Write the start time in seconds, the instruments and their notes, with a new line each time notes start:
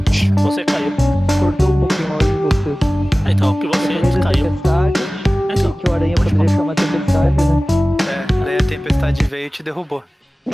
0.07 fretless electric bass G1, kick, closed hi-hat
0.21 fretless electric bass G2
0.37 tine electric piano D4, closed hi-hat
0.68 tine electric piano D4, snare, closed hi-hat
0.98 fretless electric bass B1, tine electric piano C#4, closed hi-hat
1.13 fretless electric bass F#1
1.29 tine electric piano D4, snare, closed hi-hat
1.59 fretless electric bass C#2, tine electric piano F#4, closed hi-hat
1.90 snare, closed hi-hat
2.20 fretless electric bass G1, tine electric piano G4, kick, snare, closed hi-hat
2.51 fretless electric bass G1, kick, closed hi-hat
2.81 fretless electric bass F#1, tine electric piano D4, kick, closed hi-hat
3.12 fretless electric bass G1, kick, closed hi-hat
3.26 fretless electric bass G2
3.43 tine electric piano D4, closed hi-hat
3.73 tine electric piano D4, snare, closed hi-hat
4.03 fretless electric bass B1, tine electric piano C#4, closed hi-hat
4.18 fretless electric bass F#1
4.34 tine electric piano D4, kick, closed hi-hat
4.64 fretless electric bass C#2, tine electric piano F#4, closed hi-hat
4.95 snare, closed hi-hat
5.25 fretless electric bass G1, tine electric piano G4, kick, closed hi-hat
5.55 fretless electric bass G1, closed hi-hat
5.86 fretless electric bass F#1, tine electric piano D4, kick, closed hi-hat
6.17 fretless electric bass G1, kick, closed hi-hat
6.31 fretless electric bass G2
6.47 tine electric piano D4, closed hi-hat
6.77 tine electric piano D4, snare, closed hi-hat
7.07 fretless electric bass F#1, tine electric piano C#4, closed hi-hat
7.22 fretless electric bass C#2
7.38 tine electric piano D4, closed hi-hat
7.68 fretless electric bass F#1, tine electric piano E4, closed hi-hat
7.99 snare, closed hi-hat
8.29 fretless electric bass G1, tine electric piano F#4, kick, closed hi-hat
8.59 fretless electric bass G1, kick, closed hi-hat
8.90 fretless electric bass C#2, tine electric piano C#4, kick, closed hi-hat
9.20 fretless electric bass G1, kick, closed hi-hat